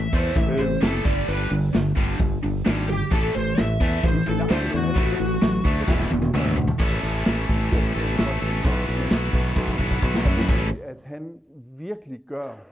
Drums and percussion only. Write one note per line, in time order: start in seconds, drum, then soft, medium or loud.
0.13 kick medium
0.36 kick loud
0.36 open hi-hat medium
0.82 snare loud
0.82 open hi-hat medium
1.05 kick loud
1.28 open hi-hat medium
1.74 snare loud
1.74 open hi-hat soft
1.97 kick medium
2.19 kick loud
2.19 open hi-hat medium
2.65 snare loud
2.65 open hi-hat medium
3.11 kick loud
3.11 open hi-hat medium
3.57 snare loud
3.57 open hi-hat medium
3.81 kick medium
4.03 kick loud
4.03 open hi-hat medium
4.50 snare loud
4.50 open hi-hat medium
4.96 kick loud
4.96 open hi-hat medium
5.41 snare loud
5.41 open hi-hat medium
5.65 kick medium
5.88 kick loud
5.88 snare medium
6.00 snare medium
6.11 high tom medium
6.22 high tom medium
6.34 mid tom medium
6.44 mid tom medium
6.56 floor tom medium
6.67 floor tom medium
6.79 kick loud
6.79 crash loud
7.26 snare loud
7.26 open hi-hat medium
7.49 kick medium
7.72 kick loud
7.72 open hi-hat medium
8.18 snare loud
8.18 open hi-hat medium
8.65 kick loud
8.65 open hi-hat medium
9.10 snare loud
9.10 open hi-hat medium
9.33 kick medium
9.56 kick loud
9.68 kick medium
9.79 kick medium
9.91 kick medium
10.03 kick medium
10.14 snare medium
10.26 kick loud
10.37 snare medium
10.49 kick loud
10.49 crash medium